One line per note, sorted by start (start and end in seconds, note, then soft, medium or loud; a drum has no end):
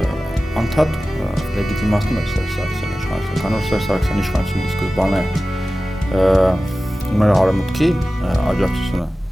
0.00 0.35 F#1 medium
0.00 0.36 E3 medium
0.00 0.05 B3 medium
0.00 0.33 D4 medium
0.00 2.32 B4 medium
0.00 2.32 D5 medium
0.00 2.32 E5 medium
0.00 2.32 D6 medium
0.00 kick medium
0.00 ride medium
0.05 0.68 B3 medium
0.05 0.40 E4 medium
0.36 0.99 E1 loud
0.36 1.69 E3 medium
0.36 1.04 F#4 medium
0.36 kick loud
0.36 ride medium
0.69 1.35 B3 medium
0.69 ride soft
1.03 1.99 E1 medium
1.03 2.32 D4 medium
1.03 1.20 G4 medium
1.03 ride medium
1.37 2.02 B3 medium
1.37 2.00 F#4 medium
1.37 snare loud
1.37 ride medium
1.70 2.34 E3 medium
1.70 ride soft
2.03 2.34 E1 medium
2.03 2.35 B3 medium
2.03 3.07 F#4 loud
2.03 ride medium
2.36 2.99 F#1 loud
2.36 4.32 E3 medium
2.36 6.32 A4 medium
2.36 6.31 E5 medium
2.36 9.00 F#5 medium
2.36 4.34 C#6 medium
2.36 kick loud
2.36 ride medium
2.70 3.99 A3 medium
2.70 ride soft
3.02 3.98 F#1 loud
3.02 4.32 C#3 medium
3.02 3.40 G4 medium
3.02 ride medium
3.36 3.69 F#3 medium
3.36 4.04 A4 loud
3.36 snare loud
3.36 ride medium
3.69 4.02 F#3 medium
3.69 ride soft
4.02 4.34 E1 medium
4.02 4.34 F#3 soft
4.02 4.40 F#4 loud
4.02 kick medium
4.02 ride medium
4.35 4.98 F#1 loud
4.35 4.69 F#3 medium
4.35 5.04 A4 loud
4.35 6.34 B5 medium
4.35 kick loud
4.35 ride medium
4.69 5.02 F#3 medium
4.69 ride soft
5.01 5.98 F#1 medium
5.01 5.35 F#3 medium
5.01 5.38 A4 medium
5.01 ride medium
5.35 5.68 F#3 soft
5.35 6.02 C#4 medium
5.35 snare loud
5.35 ride medium
5.68 6.01 F#3 medium
5.68 ride soft
6.01 6.33 A1 medium
6.01 6.35 F#3 soft
6.01 6.99 D4 medium
6.01 kick medium
6.01 ride medium
6.35 6.98 B1 loud
6.35 7.01 B3 medium
6.35 9.00 B4 medium
6.35 9.00 D6 medium
6.35 kick loud
6.35 ride medium
6.68 7.34 F#4 soft
6.68 ride soft
7.01 7.97 B1 medium
7.01 7.67 B3 medium
7.01 7.18 D4 medium
7.01 ride medium
7.34 7.99 B3 medium
7.34 8.01 F#4 medium
7.34 snare loud
7.34 ride medium
7.68 8.34 B3 medium
7.68 ride soft
8.01 8.33 A1 medium
8.01 8.18 B3 medium
8.01 8.68 F#4 medium
8.01 kick medium
8.01 ride medium
8.34 8.97 B1 loud
8.34 9.00 B3 medium
8.34 9.00 B3 loud
8.34 kick loud
8.34 ride medium
8.68 9.00 F#4 medium
8.68 ride soft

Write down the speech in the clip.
անդադ լեգիտիմացնում էր Սերժ Սարգսյանի իշխանությունը, քանի որ Սերժ Սարգսյանի իշխանությունը ի սկզբանե ուներ արեմուտքի աջակցությունը,